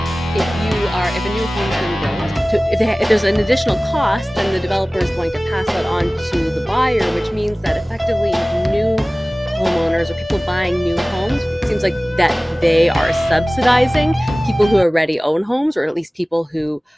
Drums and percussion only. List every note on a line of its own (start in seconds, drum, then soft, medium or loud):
0.06 open hi-hat medium
0.38 snare loud
0.38 open hi-hat medium
0.71 kick loud
0.71 open hi-hat medium
1.04 open hi-hat medium
1.37 open hi-hat medium
1.55 snare soft
1.71 snare medium
2.03 mid tom medium
2.19 floor tom medium
2.35 kick medium
2.35 open hi-hat soft
3.02 snare loud
3.02 open hi-hat soft
3.35 kick medium
3.68 kick medium
3.68 open hi-hat soft
4.35 snare medium
4.35 open hi-hat soft
5.01 kick loud
5.01 open hi-hat soft
5.67 snare loud
5.67 open hi-hat soft
6.00 kick medium
6.33 kick loud
6.33 open hi-hat soft
6.99 snare medium
6.99 open hi-hat soft
7.66 kick loud
7.66 open hi-hat soft
8.32 snare loud
8.32 open hi-hat soft
8.65 kick medium
8.98 kick medium
8.98 open hi-hat soft
9.64 snare medium
9.64 open hi-hat soft
10.30 kick loud
10.30 open hi-hat medium
10.97 snare loud
10.97 open hi-hat soft
11.29 kick medium
11.62 kick medium
11.62 open hi-hat soft
12.28 snare medium
12.28 open hi-hat soft
12.94 kick loud
12.94 open hi-hat soft
13.61 snare loud
13.61 open hi-hat soft
13.94 kick medium
14.27 kick medium
14.27 open hi-hat soft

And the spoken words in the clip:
if you are if a new home's being built to, if, they, if there's an additional cost then the developer is going to pass that on to the buyer which means that effectively new homeowners or people buying new homes it seems like that they are subsidizing people who already own homes or at least people who